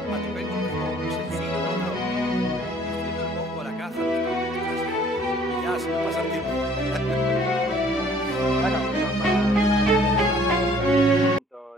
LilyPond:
<<
  \new Staff \with { instrumentName = "Violin section" } { \time 2/4 \key e \major \tempo 4 = 95 dis''8 dis''4 dis''8 | e''4 dis''4 | e''4. r8 | \key e \minor b'4 b'4~ |
b'4 b'4 | e''4 c''4 | d''4 e''4 | \key gis \phrygian dis''4 dis''4 |
cis''4 cis''4 | }
  \new Staff \with { instrumentName = "Violin section" } { \time 2/4 \key e \major <a' b'>8 <a' b'>4 <a' b'>8 | <gis' b'>4 <fis' b'>4 | <gis' b'>4. r8 | \key e \minor e''8 fis''8 g''8 a''8 |
g''8 fis''8 e''4 | c''8 d''8 e''8 fis''8 | e''8 d''8 c''4 | \key gis \phrygian dis''8 fis''8 gis''8 a''8 |
gis''8 eis''8 cis''4 | }
  \new Staff \with { instrumentName = "Cello section" } { \time 2/4 \key e \major gis8 fis8 dis8 e16 fis16 | e8 fis8 gis8 fis16 dis16 | e4. r8 | \key e \minor e'8 fis'8 g'8 a'8 |
g'8 fis'8 e'4 | c'8 d'8 e'8 fis'8 | e'8 d'8 c'4 | \key gis \phrygian dis'8 fis'8 gis'8 a'8 |
gis'8 eis'8 cis'4 | }
  \new Staff \with { instrumentName = "Viola section" } { \time 2/4 \key e \major << { b2 | cis'4 b4 | gis4 gis8 a8 | \key e \minor g'4 e'4 |
fis'4 g'8 a'8 | g'2 | g'2 | \key gis \phrygian bis4 dis'4 |
eis'4 fis'8 fis'8 | } \\ { r2 | r2 | r2 | b2 |
b4 g4 | g4 a4 | g4 g8 a8 | gis2 |
gis4 fis4 | } >> }
  \new Staff \with { instrumentName = "Double bass section" } { \clef bass \time 2/4 \key e \major e,4 e,4 | e,4 b,,4 | e,4. r8 | \key e \minor e,2 |
dis,4 e,4 | c,2 | b,,4 c,4 | \key gis \phrygian bis,,2 |
b,,4 a,,4 | }
>>